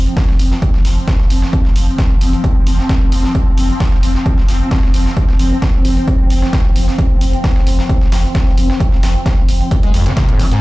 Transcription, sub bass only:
0.29 F1
0.39 F1
0.74 F1
0.85 F1
1.20 F1
1.30 F1
1.65 F1
1.76 F1
2.10 F1
2.21 F1
2.56 F1
2.67 F1
3.01 F1
3.12 F1
3.47 F1
3.58 F1
3.92 F1
4.03 F1
4.38 F1
4.48 F1
4.83 F1
4.94 F1
5.29 F1
5.39 F1
5.74 F1
5.85 F1
6.20 F1
6.30 F1
6.65 F1
6.76 F1
7.10 F1
7.21 F1
7.56 F1
7.67 F1
8.01 F1
8.12 F1
8.47 F1
8.58 F1
8.92 F1
9.03 F1
9.38 F1
9.48 F1
9.83 F1
9.94 F1
10.29 F1
10.39 F1

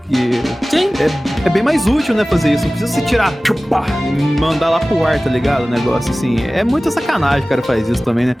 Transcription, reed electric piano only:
1.35 F3 A#3 C4 D4 G4
2.93 F3 A#3 C4 D4 A4
3.87 F3 A3 C4 F4 G4
5.41 F3 A3 C4
5.46 G4
5.76 F4
6.05 F3 A#3 C4 D4 G4
6.31 F#4
6.36 G4
6.69 F3 A#3 D4
6.86 A4
7.31 A#4
7.63 C5

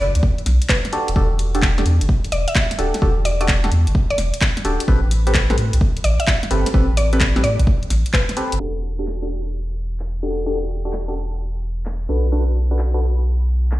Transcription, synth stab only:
0.93 D4 F#4 G4 A4
1.16 D4 F#4 G4 A4
1.55 D4 F#4 G4 A4
1.78 D4 F#4 G4 A4
2.79 D4 F#4 G4 A4
3.02 D4 F#4 G4 A4
3.41 D4 F#4 G4 A4
3.64 D4 F#4 G4 A4
4.65 D4 F#4 G4 A4
4.88 C4 G4 A4 B4
5.27 C4 G4 A4 B4
5.50 C4 G4 A4 B4
6.51 C4 G4 A4 B4
6.74 C4 G4 A4 B4
7.13 C4 G4 A4 B4
7.36 C4 G4 A4 B4
8.37 C4 G4 A4 B4
8.60 D4 F#4 G4 A4
8.99 D4 F#4 G4 A4
9.22 D4 F#4 G4 A4
10.23 D4 F#4 G4 A4
10.46 D4 F#4 G4 A4
10.85 D4 F#4 G4 A4
11.08 D4 F#4 G4 A4
12.09 D4 F#4 A4 B4
12.32 D4 F#4 A4 B4
12.71 D4 F#4 A4 B4
12.94 D4 F#4 A4 B4

